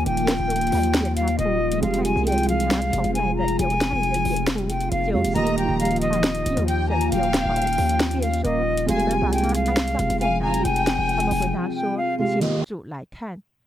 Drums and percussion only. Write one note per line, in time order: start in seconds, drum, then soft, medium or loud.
0.06 closed hi-hat medium
0.17 closed hi-hat medium
0.28 snare loud
0.28 closed hi-hat medium
0.50 closed hi-hat medium
0.56 closed hi-hat medium
0.61 closed hi-hat soft
0.67 closed hi-hat soft
0.72 open hi-hat medium
0.83 closed hi-hat medium
0.94 snare loud
0.94 closed hi-hat medium
1.05 closed hi-hat medium
1.17 closed hi-hat medium
1.28 closed hi-hat medium
1.39 closed hi-hat medium
1.72 closed hi-hat medium
1.83 closed hi-hat medium
1.94 closed hi-hat medium
2.05 closed hi-hat medium
2.27 closed hi-hat medium
2.32 closed hi-hat medium
2.38 closed hi-hat soft
2.43 closed hi-hat soft
2.49 closed hi-hat medium
2.60 closed hi-hat medium
2.71 snare loud
2.71 closed hi-hat medium
2.82 closed hi-hat medium
2.93 closed hi-hat medium
3.04 closed hi-hat medium
3.15 closed hi-hat medium
3.48 closed hi-hat medium
3.59 closed hi-hat medium
3.70 closed hi-hat medium
3.81 snare medium
3.81 closed hi-hat medium
4.03 closed hi-hat soft
4.14 closed hi-hat medium
4.25 open hi-hat medium
4.36 closed hi-hat medium
4.47 snare loud
4.47 closed hi-hat medium
4.58 closed hi-hat medium
4.70 closed hi-hat medium
4.81 closed hi-hat medium
4.92 closed hi-hat medium
5.25 closed hi-hat medium
5.36 closed hi-hat medium
5.47 closed hi-hat medium
5.58 closed hi-hat medium
5.80 closed hi-hat medium
5.85 closed hi-hat medium
5.91 closed hi-hat soft
5.96 closed hi-hat soft
6.02 closed hi-hat medium
6.13 closed hi-hat medium
6.24 snare loud
6.24 closed hi-hat medium
6.35 closed hi-hat medium
6.46 closed hi-hat medium
6.57 closed hi-hat medium
6.68 closed hi-hat medium
7.01 closed hi-hat medium
7.12 closed hi-hat medium
7.23 closed hi-hat medium
7.34 snare medium
7.34 closed hi-hat medium
7.56 closed hi-hat medium
7.62 closed hi-hat medium
7.67 closed hi-hat soft
7.73 closed hi-hat soft
7.78 open hi-hat medium
7.89 closed hi-hat medium
8.00 snare loud
8.00 closed hi-hat medium
8.11 closed hi-hat medium
8.22 closed hi-hat medium
8.34 closed hi-hat medium
8.45 closed hi-hat medium
8.77 closed hi-hat medium
8.89 closed hi-hat medium
9.00 closed hi-hat medium
9.11 closed hi-hat medium
9.33 closed hi-hat medium
9.38 closed hi-hat medium
9.44 closed hi-hat soft
9.49 closed hi-hat soft
9.55 closed hi-hat medium
9.66 closed hi-hat medium
9.77 snare loud
9.77 closed hi-hat medium
9.88 closed hi-hat medium
9.99 closed hi-hat medium
10.10 closed hi-hat medium
10.21 closed hi-hat medium
10.54 closed hi-hat medium
10.65 closed hi-hat medium
10.76 closed hi-hat medium
10.87 snare loud
10.87 closed hi-hat medium
11.09 closed hi-hat soft
11.20 closed hi-hat medium
11.31 open hi-hat medium
11.42 closed hi-hat medium
12.41 closed hi-hat medium